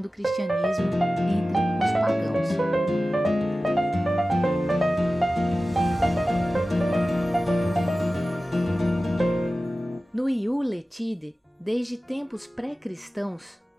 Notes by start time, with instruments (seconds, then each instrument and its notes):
0.24 grand piano C5
0.50 grand piano D5
0.64 grand piano D#5
0.78 nylon-string guitar C3 F3 A#3 D#4
0.92 nylon-string guitar F3 A#3 D#4
1.01 grand piano F5
1.16 nylon-string guitar F3 A#3 D#4
1.30 nylon-string guitar G2
1.55 nylon-string guitar F3 A#3 D#4, grand piano G5
1.81 nylon-string guitar A2 G3 C#4 E4, grand piano F#5
1.95 grand piano E5
2.07 nylon-string guitar G3 C#4 E4, grand piano C#5
2.34 nylon-string guitar E3, grand piano C#5
2.49 nylon-string guitar G3 C#4 E4
2.59 grand piano B4
2.73 grand piano C5
2.87 nylon-string guitar D3 G#3 C4 F4
3.13 grand piano D5
3.25 nylon-string guitar G#3 C4 F4, grand piano D#5
3.41 nylon-string guitar D3
3.65 nylon-string guitar G#3 C4 F4, grand piano D#5
3.77 grand piano F5
3.92 nylon-string guitar G2 F3 B3 D4
4.06 grand piano D5
4.18 grand piano F5
4.30 nylon-string guitar F3 B3 D4, grand piano G5
4.43 nylon-string guitar D3, grand piano C5
4.69 nylon-string guitar F3 B3 D4, grand piano D5
4.81 grand piano D#5
4.97 nylon-string guitar C3 F3 A#3 D#4
5.21 grand piano F5
5.36 nylon-string guitar F3 A#3 D#4
5.51 nylon-string guitar G2
5.76 nylon-string guitar F3 A#3 D#4, grand piano G5
6.02 nylon-string guitar C3 F3 A#3 D#4, grand piano F5
6.17 grand piano D#5
6.27 nylon-string guitar F3 A#3 D#4, grand piano F5
6.55 nylon-string guitar G2, grand piano C5
6.70 nylon-string guitar F3 A#3 D#4
6.81 grand piano D5
6.93 nylon-string guitar F3 A#3 D#4, grand piano D#5
7.08 nylon-string guitar C3 F3 A#3 D#4
7.34 grand piano F5
7.46 nylon-string guitar F3 A#3 D#4, grand piano D5
7.62 nylon-string guitar G2
7.75 nylon-string guitar F3 A#3 D#4, grand piano F5
7.88 grand piano D#5
8.00 nylon-string guitar F3 A#3 D#4
8.14 nylon-string guitar C3 F3 A#3 D#4
8.52 nylon-string guitar F3 A#3 D#4
8.66 nylon-string guitar G2
8.79 nylon-string guitar F3 A#3 D#4
9.04 nylon-string guitar F3 A#3 D#4
9.18 nylon-string guitar C3 F3 A#3 D#4, grand piano C5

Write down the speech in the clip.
do cristianismo entre os pagãos. No Iuletide, desde tempos pré-cristãos,